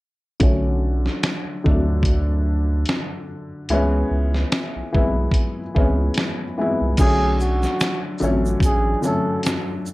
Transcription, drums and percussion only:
0.40 kick, closed hi-hat
1.06 snare
1.23 finger snap, snare, closed hi-hat
1.66 kick
2.03 kick, closed hi-hat
2.86 finger snap, snare, closed hi-hat
3.69 closed hi-hat
4.34 snare
4.52 finger snap, snare, closed hi-hat
4.95 kick
5.32 kick, closed hi-hat
5.76 kick
6.14 finger snap, snare, closed hi-hat
6.97 kick, closed hi-hat, crash, shaker
7.40 shaker
7.63 snare, shaker
7.80 finger snap, snare, closed hi-hat, shaker
8.18 shaker
8.22 shaker
8.46 shaker
8.60 kick, closed hi-hat, shaker
9.03 shaker
9.43 finger snap, snare, closed hi-hat, shaker
9.86 shaker

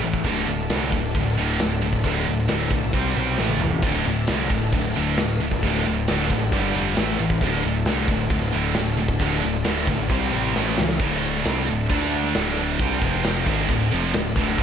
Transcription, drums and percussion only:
0.02 ride
0.14 kick
0.24 kick, ride
0.47 ride
0.59 snare
0.70 snare, ride
0.92 kick, ride
1.15 kick, ride
1.38 ride
1.59 snare, ride
1.82 ride
1.93 kick
2.04 kick, ride
2.26 ride
2.38 snare
2.48 snare, ride
2.71 kick, ride
2.93 kick, ride
3.16 ride
3.38 snare
3.49 high tom
3.59 mid tom
3.71 floor tom
3.82 kick, crash
4.05 ride
4.27 snare, ride
4.50 kick, ride
4.72 kick, ride
4.95 ride
5.17 snare, ride
5.40 ride
5.52 kick
5.63 kick, ride
5.85 ride
6.08 snare, ride
6.30 kick, ride
6.52 kick, ride
6.74 ride
6.97 snare, ride
7.19 ride
7.30 kick
7.41 kick, ride
7.63 ride
7.86 snare, ride
8.08 kick, ride
8.30 kick, ride
8.52 ride
8.74 snare, ride
8.97 ride
9.08 kick
9.19 kick, ride
9.42 ride
9.54 snare
9.64 snare, ride
9.87 kick, ride
10.10 kick, ride
10.33 ride
10.56 snare
10.78 snare
10.89 snare
10.99 kick, crash
11.23 ride
11.35 snare
11.45 snare, ride
11.68 ride
11.90 kick, ride
12.12 ride
12.24 snare
12.34 snare, ride
12.57 ride
12.79 kick, ride
13.02 kick, ride
13.24 snare, ride
13.46 kick, crash
13.69 kick
13.91 ride
14.03 snare
14.14 snare, ride
14.36 kick, ride
14.58 kick, ride

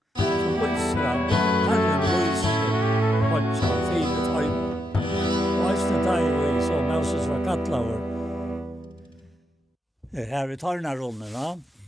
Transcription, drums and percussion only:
0.19 frame drum
0.76 frame drum
0.94 frame drum
1.13 frame drum
1.31 frame drum
1.88 frame drum
2.06 frame drum
2.26 frame drum
2.44 frame drum
3.02 frame drum
3.21 frame drum
3.41 frame drum
3.62 frame drum
4.26 frame drum
4.48 frame drum
4.71 frame drum
4.95 frame drum

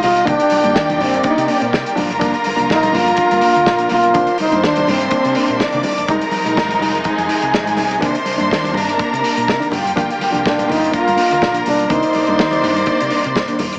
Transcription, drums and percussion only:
0.03 open hi-hat, muted conga, high conga, low conga
0.16 closed hi-hat
0.27 kick, closed hi-hat, muted conga, low conga
0.40 closed hi-hat
0.50 open hi-hat, muted conga, high conga
0.64 closed hi-hat
0.76 kick, snare, muted conga
0.90 closed hi-hat, high conga
1.01 open hi-hat, muted conga, high conga, low conga
1.14 closed hi-hat
1.23 kick, closed hi-hat, muted conga
1.38 closed hi-hat
1.48 open hi-hat
1.62 closed hi-hat
1.73 kick, snare, muted conga
1.86 closed hi-hat
1.97 open hi-hat, muted conga, high conga, low conga
2.11 closed hi-hat
2.21 kick, closed hi-hat, low conga
2.34 closed hi-hat
2.44 open hi-hat, muted conga, high conga
2.58 closed hi-hat
2.70 kick, snare
2.83 closed hi-hat, high conga
2.94 open hi-hat, muted conga, high conga, low conga
3.07 closed hi-hat
3.17 kick, closed hi-hat, muted conga
3.31 closed hi-hat
3.41 open hi-hat
3.55 closed hi-hat
3.66 kick, snare
3.78 closed hi-hat
3.89 open hi-hat, muted conga, high conga, low conga
4.03 closed hi-hat
4.14 kick, closed hi-hat, muted conga, low conga
4.27 closed hi-hat
4.38 open hi-hat, muted conga, high conga
4.52 closed hi-hat
4.64 kick, snare
4.76 closed hi-hat, high conga
4.87 open hi-hat, muted conga, high conga, low conga
5.01 closed hi-hat
5.11 kick, closed hi-hat, muted conga
5.25 closed hi-hat
5.35 open hi-hat, muted conga
5.48 closed hi-hat
5.60 kick, snare, muted conga
5.73 closed hi-hat
5.83 open hi-hat, high conga, low conga
5.98 closed hi-hat
6.08 kick, closed hi-hat, muted conga, low conga
6.21 closed hi-hat
6.31 open hi-hat, muted conga, high conga
6.46 closed hi-hat
6.57 kick, snare, muted conga
6.68 closed hi-hat, high conga
6.79 open hi-hat, high conga, low conga
6.95 closed hi-hat
7.04 kick, closed hi-hat
7.18 closed hi-hat
7.29 open hi-hat
7.42 closed hi-hat
7.53 kick, snare, muted conga
7.67 closed hi-hat
7.77 open hi-hat, muted conga, high conga, low conga
7.91 closed hi-hat
8.01 kick, closed hi-hat, muted conga, low conga
8.15 closed hi-hat
8.25 open hi-hat, high conga
8.40 closed hi-hat
8.50 kick, snare, muted conga
8.64 closed hi-hat, high conga
8.74 open hi-hat, muted conga, high conga, low conga
8.89 closed hi-hat
8.99 kick, closed hi-hat, muted conga
9.14 closed hi-hat
9.24 open hi-hat
9.37 closed hi-hat
9.48 kick, snare
9.62 closed hi-hat
9.72 open hi-hat, muted conga, high conga, low conga
9.87 closed hi-hat
9.96 kick, closed hi-hat, muted conga, low conga
10.10 closed hi-hat
10.21 open hi-hat, muted conga, high conga
10.35 closed hi-hat
10.46 kick, snare, muted conga
10.58 closed hi-hat, high conga
10.69 open hi-hat, high conga, low conga
10.84 closed hi-hat
10.94 kick, closed hi-hat
11.08 closed hi-hat
11.18 open hi-hat, muted conga
11.31 closed hi-hat
11.42 kick, snare
11.54 closed hi-hat
11.66 open hi-hat, high conga, low conga
11.80 closed hi-hat
11.90 kick, closed hi-hat, low conga
12.03 closed hi-hat
12.13 open hi-hat, high conga
12.27 closed hi-hat
12.39 kick, snare, muted conga
12.51 closed hi-hat, high conga
12.62 open hi-hat, high conga, low conga
12.77 closed hi-hat
12.86 kick, closed hi-hat, muted conga
13.00 closed hi-hat
13.10 open hi-hat, muted conga
13.24 closed hi-hat
13.36 kick, snare
13.48 closed hi-hat
13.59 open hi-hat, muted conga, high conga, low conga
13.73 closed hi-hat

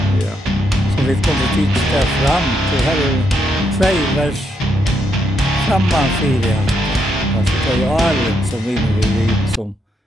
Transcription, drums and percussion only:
0.21 crash
0.72 kick, crash
1.24 kick, crash
1.76 snare, crash
2.02 kick
2.27 kick, crash
2.79 kick, crash
3.31 kick, crash
3.83 kick, snare, crash
4.35 crash
4.87 kick, crash
5.39 kick, crash
5.91 kick, snare, crash
6.43 crash
6.69 kick
6.95 kick, crash
7.47 kick, crash
7.99 kick, snare, crash
8.51 crash
9.02 kick, crash

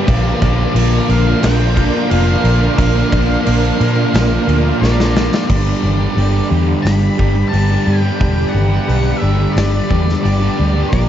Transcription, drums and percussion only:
0.08 kick, crash
0.42 kick, crash
0.76 crash
1.10 crash
1.43 snare, crash
1.77 kick, crash
2.11 crash
2.45 crash
2.78 kick, crash
3.12 kick, crash
3.46 crash
3.81 crash
4.14 snare, crash
4.49 crash
4.84 snare
5.00 snare
5.17 snare
5.34 snare
5.50 kick, crash
6.18 open hi-hat
6.86 snare, open hi-hat
7.19 kick
7.53 open hi-hat
8.21 kick, open hi-hat
8.89 open hi-hat
9.57 snare, open hi-hat
9.91 kick
10.09 snare
10.25 open hi-hat
10.92 kick, open hi-hat

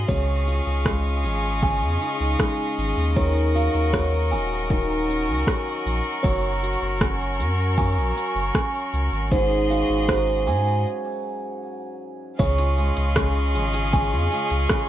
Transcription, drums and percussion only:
0.09 kick, shaker
0.29 shaker
0.48 shaker
0.67 shaker
0.86 kick, cross-stick, shaker
1.06 shaker
1.25 shaker
1.44 shaker
1.63 kick, shaker
1.83 shaker
2.02 shaker
2.21 shaker
2.40 kick, cross-stick, shaker
2.60 shaker
2.79 shaker
2.98 shaker
3.16 kick, shaker
3.37 shaker
3.56 shaker
3.75 shaker
3.93 kick, cross-stick, shaker
4.13 shaker
4.33 shaker
4.52 shaker
4.70 kick, shaker
4.91 shaker
5.10 shaker
5.29 shaker
5.47 kick, cross-stick, shaker
5.68 shaker
5.87 shaker
6.24 kick, shaker
6.44 shaker
6.63 shaker
6.73 shaker
7.01 kick, cross-stick, shaker
7.21 shaker
7.40 shaker
7.59 shaker
7.78 kick, shaker
7.98 shaker
8.17 shaker
8.36 shaker
8.55 kick, cross-stick, shaker
8.75 shaker
8.94 shaker
9.13 shaker
9.32 kick, shaker
9.52 shaker
9.71 shaker
9.90 shaker
10.09 kick, cross-stick, shaker
10.29 shaker
10.48 shaker
10.67 shaker
12.40 kick, shaker
12.59 closed hi-hat, shaker
12.78 shaker
12.97 closed hi-hat, shaker
13.16 kick, cross-stick, shaker
13.35 closed hi-hat, shaker
13.55 shaker
13.74 closed hi-hat, shaker
13.93 kick, shaker
14.13 shaker
14.32 shaker
14.50 closed hi-hat, shaker
14.69 kick, cross-stick, shaker

